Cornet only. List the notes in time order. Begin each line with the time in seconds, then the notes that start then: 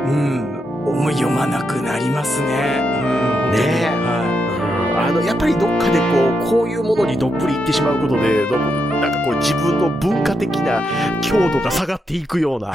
Already playing: F4
1.04 G4
1.83 A#4
2.22 C5
2.62 F5
3.02 D#5
3.82 D5
4.20 C5
4.60 D5
5.39 F4
7.33 A4
8.14 C5
8.53 D5
8.91 F5
9.31 D5
10.51 G4
11.31 A#4
11.71 C5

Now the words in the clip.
うん。思い読まなくなりますね。うん、本当に。ねえはうん。あの、やっぱりどっかでこう、こういうものにどっぷり行ってしまうことで、どこなんかこう自分の文化的な強度が下がっていくような。